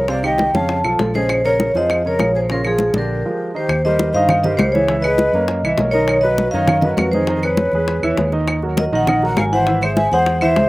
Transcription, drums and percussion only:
0.08 high bongo, high conga
0.23 high bongo, high conga, claves
0.38 high bongo, high conga
0.55 high conga
0.69 high bongo, high conga
0.84 high bongo, high conga, claves
0.99 high bongo, low bongo, high conga
1.14 high bongo, high conga
1.29 high bongo, high conga, claves
1.45 high conga
1.60 high bongo, high conga
1.75 high conga
1.90 high bongo, high conga, claves
2.05 high conga
2.19 high bongo, low bongo, high conga, claves
2.49 high bongo, high conga
2.64 high bongo, high conga, claves
2.79 high bongo, high conga
2.94 high conga
3.69 high bongo, high conga, claves
3.85 high conga
3.99 high bongo, high conga
4.14 high conga
4.29 high bongo, high conga, low conga, claves
4.44 high conga, low conga
4.59 high bongo, low bongo, high conga, claves
4.75 high conga
4.88 high bongo
5.04 high bongo, high conga, claves
5.18 high bongo, high conga
5.34 high bongo, high conga
5.48 high bongo, high conga
5.65 high conga, claves
5.78 high bongo, low bongo, high conga
5.93 high bongo, high conga
6.08 high bongo, high conga, claves
6.25 high conga
6.38 high bongo, high conga
6.53 high conga
6.68 high bongo, high conga, low conga, claves
6.82 high conga, low conga
6.97 high bongo, low bongo, high conga, claves
7.13 high conga
7.27 high bongo, high conga
7.43 high bongo, high conga, claves
7.57 high bongo, high conga
7.72 high bongo, high conga
7.87 high bongo, high conga
8.03 high conga, claves
8.17 high bongo, low bongo, high conga
8.32 high bongo, high conga
8.47 high bongo, high conga, claves
8.62 high conga
8.77 high bongo, high conga
8.93 high conga
9.07 high bongo, high conga, low conga, claves
9.22 high conga
9.37 high bongo, low bongo, high conga, claves
9.67 high bongo, high conga
9.81 high bongo, high conga, claves
9.97 high bongo, high conga
10.12 high bongo, high conga
10.26 high bongo, high conga
10.41 high conga, claves
10.56 high bongo, low bongo, high conga

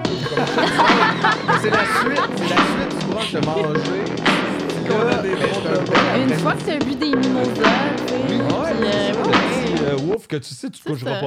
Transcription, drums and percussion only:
0.05 kick, closed hi-hat, crash
0.26 cross-stick
0.37 cross-stick
0.47 closed hi-hat
0.68 closed hi-hat
0.79 closed hi-hat
0.89 cross-stick, snare, clap, closed hi-hat
1.22 closed hi-hat
1.32 closed hi-hat
1.53 closed hi-hat
1.64 cross-stick
1.74 kick, closed hi-hat
1.95 cross-stick
2.06 cross-stick
2.16 closed hi-hat
2.37 closed hi-hat
2.48 closed hi-hat
2.58 snare, clap, closed hi-hat
2.91 closed hi-hat
3.01 closed hi-hat
3.12 kick
3.22 closed hi-hat
3.43 kick, closed hi-hat
3.64 cross-stick
3.75 cross-stick
3.85 closed hi-hat
4.06 closed hi-hat
4.17 closed hi-hat
4.27 cross-stick, snare, clap, closed hi-hat
4.60 closed hi-hat
4.70 closed hi-hat
4.91 closed hi-hat
5.02 cross-stick
5.12 kick, closed hi-hat
5.33 cross-stick
5.44 kick, cross-stick
5.54 closed hi-hat
5.75 closed hi-hat
5.86 closed hi-hat
5.96 snare, clap, closed hi-hat
6.29 closed hi-hat
6.39 closed hi-hat
6.50 kick
6.60 closed hi-hat
6.81 kick, closed hi-hat
7.02 cross-stick
7.13 cross-stick
7.23 closed hi-hat
7.44 closed hi-hat
7.55 closed hi-hat
7.66 cross-stick, snare, clap, closed hi-hat
7.98 closed hi-hat
8.08 closed hi-hat
8.29 closed hi-hat
8.40 cross-stick
8.50 kick, closed hi-hat
8.71 cross-stick
8.82 cross-stick
8.92 closed hi-hat
9.13 closed hi-hat
9.24 closed hi-hat
9.34 snare, clap, closed hi-hat
9.67 closed hi-hat
9.77 closed hi-hat
9.88 kick
9.98 closed hi-hat

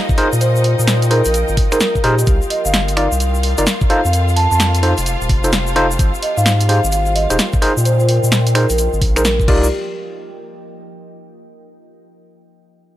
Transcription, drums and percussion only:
0.09 kick, shaker
0.18 open hi-hat
0.33 shaker
0.41 closed hi-hat, shaker
0.56 shaker
0.64 open hi-hat
0.79 shaker
0.88 finger snap, snare, closed hi-hat, shaker
1.02 closed hi-hat, shaker
1.11 open hi-hat
1.25 open hi-hat, shaker
1.34 closed hi-hat, shaker
1.48 shaker
1.57 kick, open hi-hat
1.72 finger snap, closed hi-hat, shaker
1.80 snare, closed hi-hat, shaker
1.95 kick, shaker
2.04 open hi-hat
2.19 closed hi-hat, shaker
2.27 kick, closed hi-hat, shaker
2.42 shaker
2.50 open hi-hat
2.65 shaker
2.74 finger snap, snare, closed hi-hat, shaker
2.88 closed hi-hat, shaker
2.97 finger snap, open hi-hat
3.12 shaker
3.20 closed hi-hat, shaker
3.35 shaker
3.43 open hi-hat
3.58 closed hi-hat, shaker
3.67 snare, closed hi-hat, shaker
3.81 kick, shaker
3.90 open hi-hat
4.05 shaker
4.13 closed hi-hat, shaker
4.29 shaker
4.37 open hi-hat
4.52 shaker
4.60 finger snap, snare, closed hi-hat, shaker
4.75 closed hi-hat, shaker
4.83 open hi-hat
4.98 open hi-hat, shaker
5.06 closed hi-hat, shaker
5.21 shaker
5.29 kick, open hi-hat
5.44 closed hi-hat, shaker
5.53 snare, closed hi-hat, shaker
5.67 shaker
5.76 open hi-hat
5.91 shaker
5.99 kick, closed hi-hat, shaker
6.14 shaker
6.23 open hi-hat
6.37 shaker
6.46 finger snap, snare, closed hi-hat, shaker
6.60 closed hi-hat, shaker
6.69 open hi-hat
6.84 shaker
6.92 closed hi-hat, shaker
7.06 shaker
7.16 open hi-hat
7.30 closed hi-hat, shaker
7.39 snare, closed hi-hat, shaker
7.53 kick, shaker
7.62 open hi-hat
7.77 shaker
7.85 closed hi-hat, shaker
8.00 shaker
8.09 open hi-hat
8.24 shaker
8.32 finger snap, snare, closed hi-hat, shaker
8.47 closed hi-hat, shaker
8.55 finger snap, open hi-hat
8.70 open hi-hat, shaker
8.78 closed hi-hat, shaker
8.93 shaker
9.01 kick, open hi-hat
9.16 finger snap, closed hi-hat, shaker
9.25 snare, closed hi-hat, shaker
9.40 kick, shaker
9.48 kick, crash
9.64 shaker

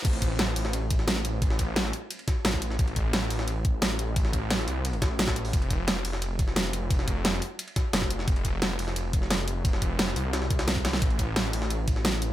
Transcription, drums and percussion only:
0.05 kick, closed hi-hat, crash, ride
0.13 ride
0.22 kick, closed hi-hat, ride
0.39 snare, closed hi-hat, ride
0.56 closed hi-hat, open hi-hat
0.65 snare
0.73 closed hi-hat, ride
0.90 kick, closed hi-hat, ride
0.99 snare
1.08 snare, closed hi-hat, ride
1.16 snare
1.25 closed hi-hat, ride
1.42 kick, closed hi-hat, ride
1.50 snare
1.59 kick, closed hi-hat, ride
1.76 snare, closed hi-hat, ride
1.85 snare
1.93 open hi-hat
2.10 closed hi-hat, ride
2.19 ride
2.28 kick, snare, closed hi-hat, ride
2.45 snare, closed hi-hat, ride
2.53 kick, snare
2.62 closed hi-hat, ride
2.70 snare
2.79 kick, closed hi-hat, ride
2.88 ride
2.96 kick, closed hi-hat, ride
3.13 snare, closed hi-hat, ride
3.30 closed hi-hat, open hi-hat
3.39 snare
3.48 closed hi-hat, ride
3.65 kick, closed hi-hat
3.82 snare, closed hi-hat, ride
3.99 closed hi-hat, ride
4.16 kick, closed hi-hat, ride
4.25 snare
4.33 kick, closed hi-hat, ride
4.50 snare, closed hi-hat, ride
4.59 snare
4.68 open hi-hat, ride
4.85 closed hi-hat, ride
4.93 ride
5.02 kick, snare, closed hi-hat, ride
5.19 snare, closed hi-hat, open hi-hat
5.28 kick, snare, ride
5.36 closed hi-hat
5.45 open hi-hat
5.53 kick, closed hi-hat, ride
5.62 ride
5.70 kick, closed hi-hat, ride
5.88 snare, closed hi-hat, ride
6.05 closed hi-hat, open hi-hat
6.13 snare
6.22 closed hi-hat, ride
6.39 kick, closed hi-hat, ride
6.48 snare
6.56 snare, closed hi-hat, ride
6.65 snare
6.73 closed hi-hat, ride
6.90 kick, closed hi-hat, ride
6.99 snare
7.08 kick, closed hi-hat, ride
7.25 snare, closed hi-hat, ride
7.33 snare
7.42 open hi-hat
7.59 closed hi-hat, ride
7.68 ride
7.76 kick, snare, closed hi-hat, ride
7.93 snare, closed hi-hat, ride
8.02 kick, snare
8.10 closed hi-hat, ride
8.19 snare
8.28 kick, closed hi-hat, ride
8.36 ride
8.45 kick, closed hi-hat, ride
8.62 snare, closed hi-hat, ride
8.79 closed hi-hat, open hi-hat
8.88 snare
8.96 closed hi-hat, ride
9.13 kick, closed hi-hat, ride
9.22 snare
9.30 snare, closed hi-hat, ride
9.48 closed hi-hat, ride
9.65 kick, closed hi-hat, ride
9.73 snare
9.82 kick, closed hi-hat, ride
9.99 snare, closed hi-hat, ride
10.08 snare
10.16 open hi-hat, ride
10.33 snare, closed hi-hat, ride
10.42 snare
10.50 kick, closed hi-hat, ride
10.59 snare, ride
10.68 snare, closed hi-hat
10.76 kick, ride
10.85 snare, closed hi-hat, ride
10.93 snare
11.02 kick, closed hi-hat, ride
11.10 ride
11.19 kick, closed hi-hat, ride
11.36 snare, closed hi-hat, ride
11.53 closed hi-hat, open hi-hat
11.62 snare
11.70 closed hi-hat, ride
11.88 kick, closed hi-hat, ride
11.96 snare
12.05 snare, closed hi-hat, ride
12.13 snare
12.22 closed hi-hat, ride

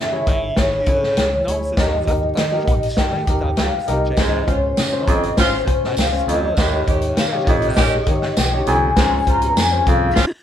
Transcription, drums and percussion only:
0.27 kick, closed hi-hat
0.56 kick, snare, closed hi-hat
0.86 kick, closed hi-hat
1.03 snare
1.17 snare, closed hi-hat
1.48 closed hi-hat
1.77 kick, snare, closed hi-hat
2.08 kick, closed hi-hat
2.37 snare, closed hi-hat
2.68 kick, closed hi-hat
2.83 closed hi-hat
2.97 kick, snare, closed hi-hat
3.27 kick, closed hi-hat
3.57 snare, closed hi-hat
3.88 closed hi-hat
4.17 kick, snare, closed hi-hat, tambourine
4.48 kick, closed hi-hat
4.77 snare, closed hi-hat, tambourine
5.08 kick, closed hi-hat
5.23 closed hi-hat
5.37 kick, snare, closed hi-hat, tambourine
5.68 kick, closed hi-hat
5.84 snare
5.97 snare, closed hi-hat, tambourine
6.29 closed hi-hat
6.57 kick, snare, closed hi-hat, tambourine
6.88 kick, closed hi-hat
7.01 closed hi-hat
7.17 snare, closed hi-hat, tambourine
7.47 kick, closed hi-hat
7.62 closed hi-hat
7.77 kick, snare, closed hi-hat, tambourine
8.06 kick, closed hi-hat
8.22 snare
8.36 snare, closed hi-hat, tambourine
8.67 closed hi-hat
8.96 kick, snare, closed hi-hat, tambourine
9.27 kick, closed hi-hat
9.41 closed hi-hat
9.57 snare, closed hi-hat, tambourine
9.87 kick, closed hi-hat
10.16 kick, snare, closed hi-hat, tambourine

